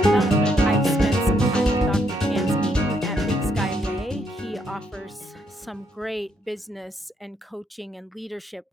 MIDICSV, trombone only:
0, 0, Header, 1, 2, 480
1, 0, Start_track
1, 0, Tempo, 542986
1, 514, Time_signature, 4, 2, 24, 8
1, 7565, End_track
2, 0, Start_track
2, 0, Title_t, "Trombone"
2, 0, Program_c, 0, 57
2, 49, Note_on_c, 0, 68, 111
2, 154, Note_off_c, 0, 68, 0
2, 268, Note_on_c, 0, 63, 85
2, 515, Note_on_c, 0, 61, 100
2, 528, Note_off_c, 0, 63, 0
2, 993, Note_off_c, 0, 61, 0
2, 1003, Note_on_c, 0, 58, 79
2, 1220, Note_off_c, 0, 58, 0
2, 1245, Note_on_c, 0, 59, 83
2, 1301, Note_off_c, 0, 59, 0
2, 1371, Note_on_c, 0, 59, 86
2, 1690, Note_off_c, 0, 59, 0
2, 1727, Note_on_c, 0, 59, 68
2, 1831, Note_off_c, 0, 59, 0
2, 1975, Note_on_c, 0, 61, 88
2, 2447, Note_on_c, 0, 63, 81
2, 2461, Note_off_c, 0, 61, 0
2, 2678, Note_off_c, 0, 63, 0
2, 2697, Note_on_c, 0, 63, 75
2, 3131, Note_off_c, 0, 63, 0
2, 3417, Note_on_c, 0, 66, 87
2, 3519, Note_off_c, 0, 66, 0
2, 3658, Note_on_c, 0, 66, 84
2, 4374, Note_on_c, 0, 68, 102
2, 4387, Note_off_c, 0, 66, 0
2, 5805, Note_off_c, 0, 68, 0
2, 7565, End_track
0, 0, End_of_file